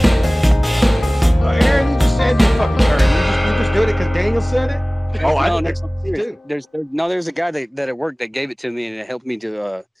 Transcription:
0.00 0.21 F1 medium
0.00 0.82 C4 medium
0.00 snare loud
0.04 0.43 D#4 medium
0.04 kick loud
0.04 closed hi-hat medium
0.23 0.41 D#2 medium
0.23 0.62 G#4 medium
0.23 open hi-hat medium
0.43 0.60 C2 medium
0.43 1.60 D#4 medium
0.43 kick medium
0.43 closed hi-hat medium
0.63 0.80 A#1 medium
0.63 1.01 G#4 medium
0.63 open hi-hat medium
0.82 1.26 C4 medium
0.82 kick loud
0.82 snare loud
0.82 closed hi-hat medium
1.03 1.19 C#2 medium
1.03 1.26 G#4 medium
1.03 open hi-hat medium
1.22 1.78 D#2 medium
1.22 2.83 F3 medium
1.22 kick loud
1.22 closed hi-hat medium
1.41 2.38 A#3 medium
1.61 2.00 D#4 medium
1.61 kick loud
1.61 snare loud
1.61 closed hi-hat medium
1.80 1.97 C2 medium
1.80 2.19 G4 medium
2.00 2.17 A#1 medium
2.00 2.80 D#4 medium
2.00 kick medium
2.00 closed hi-hat medium
2.19 2.54 C#2 medium
2.19 2.29 F4 medium
2.29 2.58 G4 soft
2.39 2.76 A#3 medium
2.39 kick loud
2.39 snare loud
2.39 closed hi-hat medium
2.59 2.76 D#2 medium
2.59 2.83 G4 medium
2.77 2.90 F1 medium
2.77 2.96 C4 medium
2.77 3.00 D#4 medium
2.77 kick medium
2.77 snare medium
2.83 3.03 G#4 medium
2.97 6.12 F1 medium
2.97 6.47 C4 medium
2.97 6.50 D#4 medium
2.97 kick medium
2.97 crash medium
3.03 6.53 G#4 medium

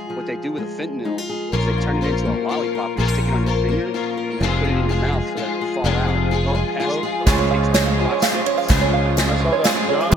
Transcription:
0.00 1.05 F4 soft
0.00 1.28 G#4 soft
0.10 1.51 F3 soft
0.58 1.04 G#3 soft
1.05 1.51 G#3 soft
1.05 1.18 D#4 soft
1.18 1.55 F4 soft
1.29 1.53 G#4 soft
1.52 2.33 A#1 medium
1.52 2.01 A#2 medium
1.52 2.94 A#2 medium
1.52 2.01 F3 medium
1.52 2.01 C#4 medium
1.52 2.02 F4 medium
1.52 2.02 A#4 medium
1.52 2.03 A#4 medium
1.78 2.51 F4 soft
2.01 2.49 F3 soft
2.01 2.49 C#4 medium
2.01 2.51 F4 medium
2.01 2.50 A#4 medium
2.01 2.74 C5 soft
2.25 2.95 A#3 soft
2.49 2.99 F3 medium
2.49 2.99 C#4 soft
2.49 3.22 F4 soft
2.49 3.00 F4 medium
2.49 2.99 A#4 medium
2.75 2.96 A#4 soft
2.97 3.77 A#1 medium
2.97 4.38 A#2 medium
2.97 3.47 A#2 medium
2.97 3.46 F3 medium
2.97 3.46 C#4 medium
2.97 3.48 F4 medium
2.97 3.08 G#4 medium
2.97 3.48 A#4 medium
3.08 3.45 A#4 soft
3.23 3.94 F4 soft
3.46 3.70 F3 medium
3.46 3.71 C#4 medium
3.46 3.71 F4 medium
3.46 3.69 A#4 medium
3.46 4.17 C5 soft
3.68 4.38 A#3 medium
3.68 3.95 F4 soft
3.68 3.94 A#4 soft
3.73 3.94 C#4 soft
3.94 4.43 F3 medium
3.94 4.42 C#4 medium
3.94 4.64 F4 soft
3.94 4.44 F4 medium
3.94 4.43 A#4 medium
4.17 4.39 A#4 soft
4.40 5.20 F1 medium
4.40 4.90 F2 medium
4.40 4.90 C3 medium
4.40 5.84 F3 medium
4.40 4.89 F3 medium
4.40 4.90 G#3 medium
4.40 4.91 F4 medium
4.40 4.89 G#4 medium
4.40 4.92 G#4 medium
4.65 5.37 F4 medium
4.89 5.36 F3 medium
4.89 5.37 G#3 medium
4.89 5.37 F4 medium
4.89 5.61 G#4 soft
4.89 5.38 G#4 medium
5.13 6.54 G#3 medium
5.37 5.85 F3 medium
5.37 5.85 G#3 medium
5.37 6.08 F4 medium
5.37 5.86 F4 medium
5.37 5.86 G#4 medium
5.61 5.84 G#4 soft
5.84 6.63 F1 medium
5.84 6.32 F2 medium
5.84 6.33 C3 medium
5.84 7.24 F3 medium
5.84 6.31 F3 medium
5.84 6.32 G#3 medium
5.84 6.33 F4 medium
5.84 6.30 G#4 medium
5.84 6.34 G#4 medium
6.08 6.79 F4 soft
6.31 6.56 F3 medium
6.31 6.56 G#3 medium
6.31 6.54 F4 medium
6.31 7.02 G#4 soft
6.31 6.53 G#4 medium
6.55 6.79 F3 soft
6.55 7.24 G#3 medium
6.55 6.80 G#3 soft
6.55 6.80 F4 soft
6.55 6.79 G#4 soft
6.80 7.04 F3 soft
6.80 7.04 G#3 medium
6.80 7.25 F4 soft
6.80 7.03 F4 medium
6.80 7.03 G#4 medium
7.03 7.26 F3 soft
7.03 7.27 G#3 soft
7.03 7.27 F4 soft
7.03 8.70 G#4 medium
7.03 7.27 G#4 soft
7.26 8.66 C#2 medium
7.26 8.06 C#2 medium
7.26 7.75 C#3 medium
7.26 8.66 C#3 medium
7.26 10.09 F3 medium
7.26 7.74 F3 medium
7.26 10.08 G#3 medium
7.26 10.14 G#3 medium
7.26 7.76 G#3 medium
7.26 10.08 C#4 medium
7.26 10.09 C#4 medium
7.26 7.62 F4 medium
7.26 10.09 F4 medium
7.26 7.75 F4 medium
7.26 7.78 G#4 medium
7.26 10.09 C#5 medium
7.26 kick loud
7.26 snare soft
7.26 ride medium
7.26 tambourine medium
7.38 7.73 C#5 medium
7.38 tambourine soft
7.51 7.85 F5 medium
7.63 7.98 F4 medium
7.74 7.99 F3 medium
7.74 8.00 G#3 medium
7.74 7.99 F4 medium
7.74 8.10 C#5 medium
7.74 snare medium
7.74 ride medium
7.74 tambourine medium
7.78 7.98 G#4 medium
7.86 8.21 F5 medium
7.99 8.23 G#3 soft
7.99 8.33 F4 medium
7.99 8.23 F4 soft
7.99 8.23 G#4 soft
8.11 8.45 C#5 medium
8.22 8.69 F3 medium
8.22 8.70 G#3 medium
8.22 8.70 F4 medium
8.22 8.71 G#4 medium
8.22 8.56 F5 medium
8.22 snare medium
8.22 ride medium
8.22 tambourine medium
8.34 8.82 F4 medium
8.46 8.80 C#5 medium
8.46 ride soft
8.57 8.92 F5 medium
8.57 tambourine soft
8.68 10.08 C#2 medium
8.68 9.48 C#2 medium
8.68 9.17 C#3 medium
8.68 10.08 C#3 medium
8.68 9.16 F3 medium
8.68 9.18 G#3 medium
8.68 9.18 F4 medium
8.68 9.20 G#4 medium
8.68 kick loud
8.68 snare medium
8.68 ride medium
8.68 tambourine medium
8.81 9.29 C#5 medium
8.93 9.28 F5 medium
9.06 9.39 F4 medium
9.17 9.63 F3 medium
9.17 9.65 G#3 medium
9.17 9.65 F4 medium
9.17 9.67 G#4 medium
9.17 snare medium
9.17 ride medium
9.17 tambourine medium
9.29 9.63 F5 medium
9.40 9.75 F4 medium
9.52 9.88 C#5 medium
9.64 10.12 F3 medium
9.64 10.14 G#3 medium
9.64 10.13 F4 medium
9.64 10.14 G#4 medium
9.64 9.99 F5 medium
9.64 10.09 G#5 medium
9.64 snare medium
9.64 ride medium
9.64 tambourine medium
9.76 10.12 F4 medium
9.89 10.13 C#5 medium
10.00 10.13 F5 medium
10.00 tambourine soft
10.10 10.14 G#3 medium
10.10 10.14 C4 medium

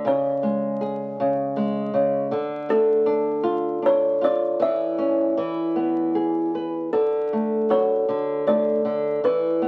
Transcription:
0.05 1.19 C#3 medium
0.05 1.91 C#5 medium
0.43 1.55 G#3 soft
0.81 2.28 G#4 soft
1.20 1.92 C#3 medium
1.57 2.29 G#3 medium
1.94 2.30 C#3 medium
2.31 4.55 D3 medium
2.69 4.17 A3 medium
2.69 3.87 A4 medium
3.06 3.81 D4 medium
3.43 4.20 F4 medium
3.82 4.57 D4 medium
3.82 4.24 C#5 medium
4.21 4.58 F4 medium
4.21 4.62 D5 medium
4.60 5.34 E3 medium
4.60 6.51 E5 medium
4.98 5.36 C#4 medium
5.37 6.89 E3 medium
5.76 6.90 B3 soft
6.15 6.91 G#4 soft
6.55 6.92 B4 soft
6.93 8.07 D3 medium
6.93 7.66 A4 medium
7.33 8.46 A3 soft
7.70 9.18 F#4 medium
7.70 8.49 C#5 medium
8.09 8.84 D3 medium
8.47 9.20 A3 medium
8.47 9.19 D5 medium
8.85 9.21 D3 medium
9.24 9.67 E3 medium
9.24 9.67 B4 medium
9.62 9.67 B3 soft

